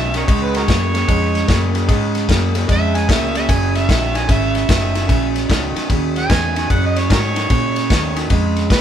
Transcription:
Already playing: B1 F#2 D#3 E5
0.14 F#2 D#3 F#4 A#4 C#5, snare, ride
0.28 C#2 C#3 G#3, kick, ride
0.44 B4
0.54 F#4 A#4 C#5, snare, ride
0.67 F#2 C#3 A#3, kick, snare, ride
0.94 C#3 A#3, snare, ride
1.08 F2 C#3 G#3, kick, ride
1.35 snare, ride
1.48 F#2 C#3 A#3, kick, snare, ride
1.74 C#3 A#3, snare, ride
1.88 G#2 C#3 G#3, kick, snare, ride
2.15 snare, ride
2.28 F#2 C#3 A#3, kick, snare, ride
2.55 C#3 A#3, snare, ride
2.68 F2 C#3 G#3, kick, snare, ride
2.72 E5
2.95 G#5, snare, ride
3.08 C#2 C#3 A#3 E5, kick, snare, ride
3.35 C#3 A#3 E5, snare, ride
3.49 F#1 F#2 C#3 G#5, kick, snare, ride
3.75 E5, snare, ride
3.88 A#1 F#2 D#3 E5, kick, snare, ride
4.14 F#2 D#3 G#5, snare, ride
4.29 G#1 F#2 C#3 E5, kick, snare, ride
4.55 E5, snare, ride
4.68 F#1 F#2 D#3, kick, snare, ride
4.94 F#2 D#3, snare, ride
5.08 A#1 F#2 C#3, kick, snare, ride
5.36 snare, ride
5.49 C#2 F#2 D#3, kick, snare, ride
5.75 F#2 D#3, muted fingered electric bass stroke, snare, ride
5.89 D#2 F#2 C#3, kick, snare, ride
6.16 G#5, snare, ride
6.29 E2 F#2 D#3, kick, snare, ride
6.56 F#2 D#3, snare, ride
6.70 F#2 C#3 F#5, kick, ride
6.86 D#5
6.96 C#5, snare, ride
7.10 F#2 G#2 D#3 F#4 A#4 C#5, kick, snare, ride
7.36 F#2 D#3, snare, ride
7.50 F#2 A#2 C#3, kick, snare, ride
7.76 snare, ride
7.90 D#2 F#2 D#3, kick, snare, ride
8.16 F#2 D#3, snare, ride
8.30 F2 C#3 G#3, kick, snare, ride
8.56 snare, ride
8.70 C#2 C#3 A#3 B4, kick, snare, ride

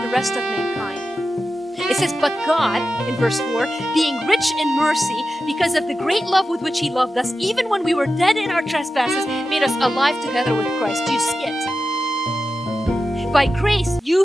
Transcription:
Already playing: D3 A#3 F4 G4 A#4
0.17 G3
0.57 F4
0.76 G2 D4
0.96 F4
1.17 F4
1.37 G3
1.78 F4 G4
1.98 D3 D4
2.20 G4
2.38 A#4
2.58 A2 F4
2.79 A#4
2.98 A#2 C5
3.18 C3 D#4 G4
3.39 C5
3.60 A#4 F5
3.80 G3 A#4
4.00 F5
4.21 D#4 G5
4.39 G2 A#5
4.80 A#3
5.02 G3
5.40 D#4
5.61 G2 F4
6.00 G4
6.11 A#4
6.21 G3
6.61 F4
6.82 D3
7.24 A#3
7.43 G3
7.84 F4
8.05 C3 D#4
8.46 A#4
8.66 G3
9.06 D#4 G4
9.27 G2 C4
9.47 G4
9.67 A#3 A#4
9.85 G3 F4
10.08 A#4
10.26 D#4 C5
10.45 C3 D#4 G4
10.66 C5
10.87 A#4 F5
11.07 G3 A#4
11.28 F5
11.45 D#4 G5
11.66 G2 C6
12.26 A#2
12.66 A2
12.86 G1 G2 G3 A#3 F4 A#4
13.27 A#4
13.46 A1 G3
13.86 F4

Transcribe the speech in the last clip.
the rest of mankind. It says, But God, in verse 4, being rich in mercy, because of the great love with which He loved us, even when we were dead in our trespasses, made us alive together with Christ. Do you see it? By grace, you